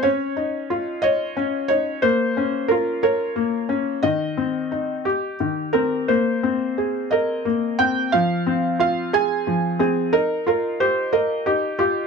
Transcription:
\new Staff \with { instrumentName = "Felt piano" } { \time 6/8 \key aes \major \tempo 4. = 60 << { des''4. ees''4 des''8 | c''4 bes'8 des''4. | ees''2 r8 bes'8 | c''4. ees''4 g''8 |
f''4 f''8 aes''4 aes'8 | bes'8 bes'8 c''8 bes'8 g'8 g'8 | } \\ { des'8 ees'8 f'8 des''8 des'8 ees'8 | bes8 des'8 f'8 bes'8 bes8 des'8 | ees8 c'8 ees'8 g'8 ees8 c'8 | bes8 c'8 aes'8 bes'8 bes8 c'8 |
f8 c'8 f'8 aes'8 f8 c'8 | ees'8 f'8 g'8 ees''8 ees'8 f'8 | } >> }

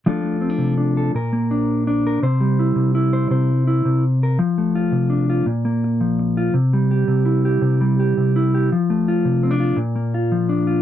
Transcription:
\new Staff \with { instrumentName = "Clean electric guitar" } { \time 12/8 \key f \major \tempo 4. = 111 << { <a d' f' a'>4 c'16 d'8. d'8 a'8 bes'4 d'4 d'8 bes'8 | c''4 e'4 e'8 c''8 c''4 e'4 r8 bes'8 | r4 f'4 d'8 f'8 r2 r8 f'8 | r4 g'4 e'8 g'4. g'4 e'8 g'8 |
r4 f'4 c'16 d'16 f'8 r4 f'4 d'8 f'8 | } \\ { f8 a4 c4. bes,8 bes2~ bes8 | c8 g4 c4. c4. c4. | f8 a4 c4. bes,8 bes4 f4. | c8 g4 c4. c8 g4 c4. |
f8 a4 c4. bes,8 bes4 f4. | } >> }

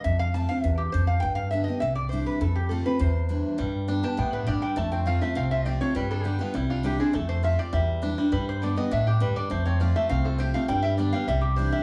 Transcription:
<<
  \new Staff \with { instrumentName = "Resonator guitar played with a steel bar" } { \time 4/4 \key g \mixolydian \tempo 4 = 203 e''8 f''8 a''8 f''8 e''8 g'8 c''8 f''8 | g''8 f''8 e''8 ees''8 e''8 d''8 c''8 b'8 | a'8 g'8 a'8 b'8 c''2 | r4. a''8 g''8 b'8 d''8 g''8 |
a''8 g''8 f''8 e''8 f''8 e''8 d''8 cis''8 | b'8 a'8 g'8 f'8 e'8 f'8 g'8 aes'8 | a'8 c''8 e''8 d''8 e''4. r8 | b'8 c''8 d''8 ees''8 e''8 g'8 b'8 d''8 |
c''8 cis''8 d''8 e''8 f''8 a'8 c''8 f''8 | g''8 e''8 d''8 f''8 e''8 g'8 c''8 e''8 | }
  \new Staff \with { instrumentName = "Five-string banjo" } { \time 4/4 \key g \mixolydian r1 | r1 | r1 | g4 d'8 g'8 b8 d'8 g'8 g8 |
a8 c'8 f'8 a8 c'8 f'8 g'8 a8 | g8 d'8 d8 b8 g8 d'8 d8 c'8 | a4 f'8 g'8 g4 d'8 g8 | g4 d8 b8 d'8 g'8 g8 d'8 |
a8 c'8 f'8 a8 c'8 f'8 g'8 a8 | g8 g'8 d'8 g8 g4 d'8 g8 | }
  \new Staff \with { instrumentName = "Steel-string acoustic guitar" } { \time 4/4 \key g \mixolydian << { r4 <f a c' f'>8 <c' f'>8 r2 | r4 <d g b g'>8 <b g'>8 r4 <e g d' e'>4 | r4 <f a c' f'>8 <c' f'>8 r4 <e g d' e'>4 | r4 <d g b g'>8 <b g'>8 r2 |
r4 <f a c' f'>8 <c' f'>8 r4 <f a c' f'>8 <c' f'>8 | r4 <d g b g'>8 <b g'>8 r4 <e g d' e'>8 <d' e'>8 | r4 <f a c' f'>4 r4 <e g d' e'>8 <d' e'>8 | r4 <d g b g'>8 <b g'>8 r2 |
r4 <f a c' f'>4 r4 <f a c' f'>8 <c' f'>8 | r4 <d g b g'>8 <b g'>8 r4 <e g d' e'>4 | } \\ { f,2 e,4 f,4 | g,2 c2 | f,2 e,2 | g,2 a,4 g,4 |
f,2 c2 | g,2 c2 | f,2 e,2 | g,2 a,4 g,4 |
f,2 c2 | g,2 c2 | } >> }
  \new Staff \with { instrumentName = "Upright bass" } { \clef bass \time 4/4 \key g \mixolydian f,2 e,4 f,4 | g,2 c,2 | f,2 e,2 | g,2 a,4 g,4 |
f,2 c,2 | g,2 c,2 | f,2 e,2 | g,2 d,2 |
f,2 c,2 | g,2 c,2 | }
>>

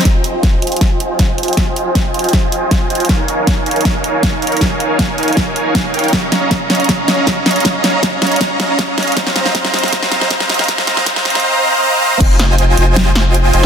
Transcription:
<<
  \new Staff \with { instrumentName = "Supersaw synth" } { \time 4/4 \key f \minor \tempo 4 = 158 r4. <f' c'' ees'' g'' aes''>2 <f' c'' ees'' g'' aes''>8 | r4. <f' c'' ees'' g'' aes''>2 <f' c'' ees'' g'' aes''>8 | ees'4. <ees' bes' des'' f'' aes''>2 <ees' bes' des'' f'' bes''>8 | <ees' bes' des'' f'' aes''>4. <ees' bes' des'' f'' aes''>2 <ees' bes' des'' f'' g''>8 |
<des' des'' ees'' f'' bes''>4. <des' des'' ees'' f'' bes''>8 <des' des'' ees'' f'' bes''>4. <des' des'' ees'' f'' bes''>8 | <des' ees'' f''>4. <des' des'' ees'' f'' bes''>8 <des' des'' ees'' f''>4. <des' des'' ees'' f'' bes''>8 | <c' c'' f'' bes''>4 <c' c'' ees'' f'' bes''>4 <c' c'' f'' bes''>4 <c' c'' ees'' f'' bes''>4 | <c' c'' ees'' bes''>8 <c' c'' ees'' f'' bes''>8 <c' c'' f''>8 <c' c'' ees'' f'' bes''>8 <c' c'' ees'' f'' bes''>8 <c' c'' ees'' f'' bes''>8 <c' c'' ees'' f'' bes''>8 <c' c'' ees'' f'' bes''>8 |
<f' c'' ees'' g'' aes''>4. <f' c'' ees'' g'' aes''>2 <f' c'' ees'' g'' aes''>8 | }
  \new Staff \with { instrumentName = "Sub bass" } { \clef bass \time 4/4 \key f \minor r1 | r1 | r1 | r1 |
r1 | r1 | r1 | r1 |
f,,4. f,,2 f,,8 | }
  \new DrumStaff \with { instrumentName = "Drums" } \drummode { \time 4/4 <hh bd sn>8 hh8 <hh bd sn>8 hh32 hh32 hh32 hh32 <hh bd sn>8 hh8 <hh bd sn>8 hh32 hh32 hh32 hh32 | <hh bd sn>8 hh8 <hh bd sn>8 hh32 hh32 hh32 hh32 <hh bd sn>8 hh8 <hh bd sn>8 hh32 hh32 hh32 hh32 | <hh bd sn>8 hh8 <hh bd sn>8 hh32 hh32 hh32 hh32 <hh bd sn>8 hh8 <hh bd sn>8 hh32 hh32 hh32 hh32 | <hh bd sn>8 hh8 <hh bd sn>8 hh32 hh32 hh32 hh32 <hh bd sn>8 hh8 <hh bd sn>8 hh32 hh32 hh32 hh32 |
<hh bd sn>8 <hh sn>8 <hh bd sn>8 <hh sn>32 hh32 hh32 hh32 <hh bd sn>8 <hh sn>8 <hh bd sn>8 <hh sn>32 hh32 hh32 hh32 | <hh bd sn>8 <hh sn>8 <hh bd sn>8 <hh sn>32 hh32 hh32 hh32 <hh bd sn>8 <hh sn>8 <hh bd sn>8 <hh sn>32 hh32 hh32 hh32 | <hh bd sn>16 sn16 <hh sn>16 sn16 <hh bd sn>16 sn16 <hh sn>32 hh32 <hh sn>32 hh32 <hh bd sn>16 sn16 <hh sn>16 sn16 <hh bd sn>16 sn16 <hh sn>32 hh32 <hh sn>32 hh32 | <hh bd sn>16 sn16 <hh sn>16 sn16 <hh bd sn>16 sn16 <hh sn>32 hh32 <hh sn>32 hh32 r4 r4 |
<cymc hh bd>8 <hh sn>8 hh8 hh8 <hh sn>8 <hh sn>8 hh8 hh8 | }
>>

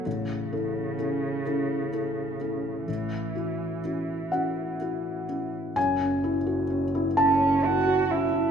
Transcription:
<<
  \new Staff \with { instrumentName = "Felt piano" } { \time 6/8 \key fis \minor \tempo 4. = 42 << { r2. | r4. fis''4. | gis''4. a''4. | } \\ { a,,8 <e' a'>8 <cis' e' a'>8 <cis' e' a'>8 <e' a'>8 <cis' e' a'>8 | a,,8 <e' fis'>8 <cis' e' fis'>8 <cis' e' fis'>8 <e' fis'>8 <cis' e' fis'>8 | fis,16 cis'16 e'16 fis'16 cis'16 e'16 cis16 cis'16 e'16 fis'16 cis'16 e'16 | } >> }
  \new Staff \with { instrumentName = "Cello" } { \time 6/8 \key fis \minor cis2. | e2. | r4. cis'8 fis'8 e'8 | }
  \new Staff \with { instrumentName = "Double bass" } { \clef bass \time 6/8 \key fis \minor r2. | r2. | fis,,2. | }
>>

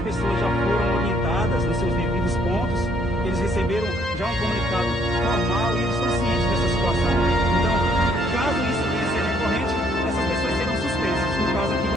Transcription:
<<
  \new Staff \with { instrumentName = "Pipe organ" } { \time 4/4 \key bes \minor \tempo 4 = 61 << { bes'2.~ bes'8 <c'' c'''>8 | <des'' bes'' des'''>4 <ees'' ees'''>4 <des'' bes'' des'''>4 <bes' f'' bes''>4 | <a' f'' a''>4. <a' a''>8 <c'' a'' c'''>4. <c'' c'''>8 | } \\ { <bes, des' f'>4 f,4 bes,,4. r8 | bes,16 <des' f'>16 bes16 <des' f'>8 <des' f'>16 f16 <des' f'>16 f,16 <des' f'>16 bes16 <des' f'>8 <des' f'>16 f16 <des' f'>16 | c16 <ees' f'>16 a16 <ees' f'>8 <ees' f'>16 c'16 <ees' f'>16 f16 <ees' f'>16 a16 <ees' f'>8 <ees' f'>16 c'16 <ees' f'>16 | } >> }
  \new Staff \with { instrumentName = "Pipe organ" } { \clef bass \time 4/4 \key bes \minor bes,,4 f,,2~ f,,8 r8 | bes,,2 f,,2 | c,2 f,16 r4. r16 | }
>>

